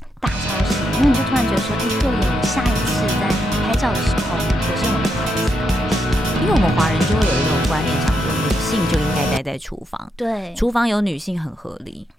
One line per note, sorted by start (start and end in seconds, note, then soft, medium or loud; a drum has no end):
0.26 0.47 E1 medium
0.26 0.47 E2 loud
0.26 0.48 B2 loud
0.26 0.48 E3 loud
0.26 0.48 G#3 loud
0.26 0.50 B3 loud
0.26 0.49 D#4 loud
0.26 0.50 E4 loud
0.26 1.13 G#4 medium
0.26 0.50 B4 loud
0.26 1.13 D#5 medium
0.26 1.99 E5 medium
0.26 1.13 B5 medium
0.26 kick loud
0.26 crash loud
0.48 0.69 E2 medium
0.48 0.69 B2 medium
0.48 0.69 E3 medium
0.48 0.70 G#3 medium
0.48 0.71 B3 medium
0.48 0.69 D#4 medium
0.48 0.71 E4 medium
0.48 0.71 B4 medium
0.48 closed hi-hat medium
0.59 0.79 E1 medium
0.59 kick medium
0.70 0.90 E2 medium
0.70 0.91 B2 medium
0.70 0.92 E3 medium
0.70 0.92 G#3 medium
0.70 0.93 B3 medium
0.70 0.92 D#4 medium
0.70 0.93 E4 medium
0.70 0.93 B4 medium
0.70 snare loud
0.70 closed hi-hat medium
0.81 1.11 G#1 medium
0.91 1.12 E2 medium
0.91 1.12 B2 loud
0.91 1.13 E3 medium
0.91 1.12 G#3 medium
0.91 1.14 B3 loud
0.91 1.13 D#4 medium
0.91 1.13 E4 loud
0.91 1.15 B4 loud
0.91 closed hi-hat medium
1.03 kick medium
1.13 1.24 A1 loud
1.13 1.34 A2 medium
1.13 1.34 E3 loud
1.13 1.35 A3 medium
1.13 1.36 C4 medium
1.13 1.36 E4 loud
1.13 2.86 A4 medium
1.13 1.36 B4 loud
1.13 2.00 C5 medium
1.13 7.17 B5 loud
1.13 closed hi-hat medium
1.35 1.56 C2 loud
1.35 1.56 A2 medium
1.35 1.56 E3 medium
1.35 1.57 A3 medium
1.35 1.58 C4 medium
1.35 1.58 E4 medium
1.35 1.58 B4 medium
1.35 closed hi-hat medium
1.57 1.78 A2 medium
1.57 1.79 E3 loud
1.57 1.79 A3 medium
1.57 1.79 C4 medium
1.57 1.80 E4 loud
1.57 1.79 B4 loud
1.57 snare loud
1.57 closed hi-hat medium
1.69 1.78 A1 medium
1.79 1.99 A2 medium
1.79 2.00 E3 medium
1.79 2.00 A3 medium
1.79 2.00 C4 medium
1.79 2.00 E4 medium
1.79 2.02 B4 medium
1.79 closed hi-hat medium
1.90 2.00 A2 medium
1.90 closed hi-hat medium
2.00 2.21 B1 medium
2.00 2.22 B2 medium
2.00 2.23 D#3 loud
2.00 2.21 F#3 loud
2.00 2.23 A3 loud
2.00 2.24 B3 loud
2.00 2.22 D#4 loud
2.00 2.23 F#4 loud
2.00 2.22 A4 loud
2.00 2.86 D#5 medium
2.00 3.72 F#5 medium
2.00 kick loud
2.00 closed hi-hat medium
2.22 2.32 B1 medium
2.22 2.43 B2 medium
2.22 2.44 D#3 medium
2.22 2.44 F#3 medium
2.22 2.44 A3 medium
2.22 2.45 B3 loud
2.22 2.44 D#4 medium
2.22 2.46 F#4 medium
2.22 2.45 A4 medium
2.22 kick medium
2.22 closed hi-hat medium
2.44 2.74 B1 medium
2.44 2.64 B2 medium
2.44 2.65 D#3 medium
2.44 2.65 F#3 medium
2.44 2.65 A3 medium
2.44 2.67 B3 medium
2.44 2.65 D#4 medium
2.44 2.66 F#4 loud
2.44 2.65 A4 loud
2.44 snare loud
2.44 closed hi-hat medium
2.65 2.86 B2 loud
2.65 2.86 D#3 loud
2.65 2.86 F#3 medium
2.65 2.86 A3 loud
2.65 2.88 B3 loud
2.65 2.86 D#4 medium
2.65 2.87 F#4 medium
2.65 2.86 A4 medium
2.65 kick medium
2.65 closed hi-hat medium
2.75 2.86 A1 medium
2.75 closed hi-hat medium
2.86 2.97 G#1 medium
2.86 3.07 G#2 medium
2.86 3.08 D#3 loud
2.86 3.07 F#3 medium
2.86 3.09 G#3 medium
2.86 3.10 B3 medium
2.86 3.09 D#4 loud
2.86 4.59 G#4 medium
2.86 3.10 G#4 loud
2.86 4.59 D#5 medium
2.86 closed hi-hat medium
2.98 3.18 B1 medium
3.08 3.29 G#2 medium
3.08 3.29 D#3 medium
3.08 3.30 F#3 medium
3.08 3.30 G#3 medium
3.08 3.31 B3 medium
3.08 3.30 D#4 medium
3.08 3.32 G#4 medium
3.08 closed hi-hat medium
3.30 3.40 G#1 medium
3.30 3.50 G#2 medium
3.30 3.51 D#3 loud
3.30 3.51 F#3 loud
3.30 3.51 G#3 medium
3.30 3.53 B3 medium
3.30 3.52 D#4 loud
3.30 3.53 G#4 medium
3.30 snare loud
3.30 closed hi-hat medium
3.51 3.62 G#1 medium
3.51 3.72 G#2 medium
3.51 3.73 D#3 medium
3.51 3.72 F#3 medium
3.51 3.73 G#3 medium
3.51 3.74 B3 medium
3.51 3.73 D#4 medium
3.51 3.73 G#4 loud
3.51 closed hi-hat medium
3.73 3.94 E1 loud
3.73 3.93 E2 loud
3.73 3.93 B2 medium
3.73 3.94 E3 medium
3.73 3.95 G#3 loud
3.73 3.96 B3 medium
3.73 3.94 D#4 loud
3.73 3.95 E4 medium
3.73 3.96 G#4 loud
3.73 5.45 E5 medium
3.73 kick loud
3.73 closed hi-hat medium
3.94 4.15 E2 medium
3.94 4.15 B2 medium
3.94 4.15 E3 medium
3.94 4.16 G#3 medium
3.94 4.17 B3 loud
3.94 4.16 D#4 loud
3.94 4.17 E4 medium
3.94 4.17 G#4 medium
3.94 closed hi-hat medium
4.06 4.26 E1 loud
4.06 kick medium
4.16 4.36 E2 medium
4.16 4.35 B2 medium
4.16 4.37 E3 medium
4.16 4.37 G#3 medium
4.16 4.39 B3 medium
4.16 4.36 D#4 medium
4.16 4.38 E4 medium
4.16 4.39 G#4 medium
4.16 snare loud
4.16 closed hi-hat medium
4.27 4.58 G#1 medium
4.37 4.58 E2 loud
4.37 4.58 B2 medium
4.37 4.58 E3 medium
4.37 4.58 G#3 loud
4.37 4.59 B3 loud
4.37 4.59 D#4 loud
4.37 4.59 E4 medium
4.37 4.60 G#4 loud
4.37 closed hi-hat medium
4.50 kick medium
4.59 4.70 A1 loud
4.59 4.80 A2 loud
4.59 4.80 E3 loud
4.59 4.80 A3 medium
4.59 4.81 B3 loud
4.59 4.81 C4 loud
4.59 4.82 E4 loud
4.59 6.31 A4 medium
4.59 4.81 A4 loud
4.59 5.46 C5 medium
4.59 closed hi-hat medium
4.81 5.02 C2 loud
4.81 5.01 A2 medium
4.81 5.02 E3 medium
4.81 5.01 A3 medium
4.81 5.03 B3 medium
4.81 5.02 C4 medium
4.81 5.03 E4 medium
4.81 5.03 A4 medium
4.81 closed hi-hat medium
5.02 5.22 A2 loud
5.02 5.24 E3 loud
5.02 5.23 A3 medium
5.02 5.26 B3 loud
5.02 5.24 C4 loud
5.02 5.24 E4 medium
5.02 5.24 A4 medium
5.02 snare loud
5.02 closed hi-hat medium
5.14 5.24 A1 loud
5.14 snare soft
5.23 5.45 A2 medium
5.23 5.46 E3 medium
5.23 5.45 A3 medium
5.23 5.47 B3 loud
5.23 5.46 C4 medium
5.23 5.45 E4 medium
5.23 5.46 A4 medium
5.23 closed hi-hat medium
5.35 5.46 A2 loud
5.35 closed hi-hat medium
5.44 5.67 B1 medium
5.44 5.66 B2 loud
5.44 5.66 D#3 loud
5.44 5.67 F#3 loud
5.44 5.69 A3 loud
5.44 5.68 B3 loud
5.44 5.68 D#4 loud
5.44 6.32 D#5 medium
5.44 6.31 F#5 medium
5.44 kick loud
5.44 closed hi-hat medium
5.48 5.69 F#4 loud
5.48 5.68 A4 loud
5.67 5.79 B1 medium
5.67 5.88 B2 medium
5.67 5.88 D#3 medium
5.67 5.88 F#3 medium
5.67 5.90 A3 medium
5.67 5.89 B3 loud
5.67 5.90 D#4 loud
5.67 5.91 F#4 medium
5.67 5.90 A4 loud
5.67 kick medium
5.67 closed hi-hat medium
5.89 6.20 B1 loud
5.89 6.10 B2 medium
5.89 6.11 D#3 medium
5.89 6.11 F#3 medium
5.89 6.11 A3 medium
5.89 6.12 B3 medium
5.89 6.12 D#4 medium
5.89 6.12 F#4 medium
5.89 6.12 A4 loud
5.89 snare loud
5.89 closed hi-hat medium
6.11 6.32 B2 loud
6.11 6.32 D#3 medium
6.11 6.33 F#3 loud
6.11 6.32 A3 medium
6.11 6.33 B3 loud
6.11 6.33 D#4 loud
6.11 6.33 F#4 loud
6.11 6.33 A4 loud
6.11 kick medium
6.11 closed hi-hat medium
6.23 6.33 A1 medium
6.23 closed hi-hat medium
6.33 6.43 G#1 loud
6.33 6.54 G#2 medium
6.33 6.55 D#3 loud
6.33 6.54 F#3 medium
6.33 6.55 G#3 medium
6.33 6.55 B3 loud
6.33 6.56 D#4 loud
6.33 7.19 G#4 medium
6.33 6.56 G#4 loud
6.33 7.19 D#5 medium
6.33 7.20 F#5 medium
6.33 high tom medium
6.45 6.65 B1 medium
6.55 6.76 G#2 medium
6.55 6.76 D#3 medium
6.55 6.76 F#3 medium
6.55 6.77 G#3 medium
6.55 6.77 B3 loud
6.55 6.78 D#4 medium
6.55 6.79 G#4 medium
6.55 kick medium
6.68 mid tom medium
6.77 6.97 G#1 medium
6.77 6.97 G#2 loud
6.77 6.98 D#3 loud
6.77 6.98 F#3 loud
6.77 6.99 G#3 medium
6.77 6.99 B3 loud
6.77 7.00 D#4 medium
6.77 7.00 G#4 loud
6.77 snare medium
6.99 7.19 F#1 medium
6.99 7.18 G#2 medium
6.99 7.19 D#3 medium
6.99 7.19 F#3 medium
6.99 7.19 G#3 medium
6.99 7.20 B3 medium
6.99 7.20 D#4 medium
6.99 7.20 G#4 medium
6.99 snare loud
7.12 floor tom loud
7.19 7.61 E1 loud
7.19 7.84 E2 medium
7.19 7.85 B2 loud
7.19 7.61 E3 loud
7.19 7.62 G#3 loud
7.19 7.64 B3 loud
7.19 7.64 E4 loud
7.19 8.06 G#4 medium
7.19 7.64 G#4 loud
7.19 8.06 D#5 medium
7.19 8.92 E5 medium
7.19 9.38 B5 medium
7.19 kick loud
7.19 crash loud
7.44 open hi-hat medium
7.62 7.74 E1 medium
7.62 8.05 E2 loud
7.62 8.05 B2 loud
7.62 8.05 E3 medium
7.62 8.05 G#3 medium
7.62 8.08 B3 medium
7.62 8.06 E4 medium
7.62 7.84 G#4 medium
7.62 kick loud
7.62 snare loud
7.62 open hi-hat medium
7.62 tambourine medium
7.85 7.95 E2 medium
7.85 8.06 E3 medium
7.85 8.07 B3 medium
7.85 8.06 D#4 medium
7.85 8.05 G#4 medium
7.85 open hi-hat medium
8.05 8.17 A1 loud
8.05 8.47 A2 loud
8.05 8.49 E3 loud
8.05 8.30 A3 loud
8.05 8.29 C4 medium
8.05 8.27 E4 loud
8.05 8.93 C5 medium
8.05 kick loud
8.05 open hi-hat medium
8.10 9.38 A4 medium
8.28 8.38 D#2 medium
8.28 8.49 A3 medium
8.28 8.50 C4 medium
8.28 8.51 E4 medium
8.28 open hi-hat medium
8.49 8.60 A1 medium
8.49 8.91 A2 medium
8.49 8.92 E3 loud
8.49 8.73 A3 loud
8.49 8.72 C4 loud
8.49 8.70 E4 medium
8.49 kick loud
8.49 snare loud
8.49 open hi-hat medium
8.49 tambourine loud
8.61 8.71 A1 medium
8.71 8.93 A3 medium
8.71 8.94 B3 medium
8.71 8.93 C4 medium
8.71 8.91 E4 medium
8.71 open hi-hat medium
8.82 8.92 A#1 medium
8.93 9.14 B1 medium
8.93 9.38 B2 loud
8.93 9.34 D#3 loud
8.93 9.35 F#3 loud
8.93 9.35 A3 loud
8.93 9.37 B3 loud
8.93 9.36 D#4 loud
8.93 9.37 F#4 loud
8.93 9.36 A4 loud
8.93 9.38 D#5 medium
8.93 9.38 F#5 medium
8.93 kick loud
8.93 open hi-hat medium
9.16 open hi-hat medium
9.25 9.38 B1 medium
9.35 9.38 B2 medium
9.35 9.38 D#3 medium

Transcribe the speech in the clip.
大敲醒。”因为你就突然觉得说：“哎，对呀，我下一次在拍照的时候，我是用我的华人思考在想。”因为我们华人就会有一种观念，想说女性就应该待在厨房，对，厨房有女性很合理。